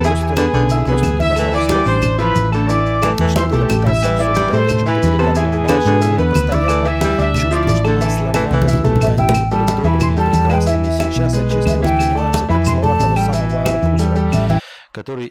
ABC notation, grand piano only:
X:1
M:4/4
L:1/8
Q:1/4=181
K:Am
V:1 name="Grand piano"
[E,Ee]2 [B,Bb]2 [Eee'] [B,Bb]2 [Eee'] | [A,Aa] [E,Ee]2 [Ddd']2 [F,Ee]2 [A,Aa] | [E,Ee]2 [A,Aa]2 [Eee'] [A,Aa]2 [Eee'] | [G,Gg] [E,Ee]2 [A,Aa]2 [E,Ee]2 [B,Bb] |
[E,Ee]2 [B,Bb]2 [Eee'] [B,Bb]2 [Eee'] | [A,Aa] [E,Ee]2 [Ddd']2 [F,Ee]2 [A,Aa] | [E,Ee]2 [A,Aa]2 [Eee'] [A,Aa]2 [Eee'] | z [G,GA]2 [E,Ee]2 [G,GA]2 [^G,^GB] |
[E,Ee]2 [E,Ee]2 [^G,^GB] [G,GB]2 [E,Ee]- | [E,Ee] [A,Ad]2 [E,Ee]2 [A,Ad]2 [G,GA] | [E,Ee]2 [E,Ee]2 [G,GA] [G,GA]2 [E,Ee] |]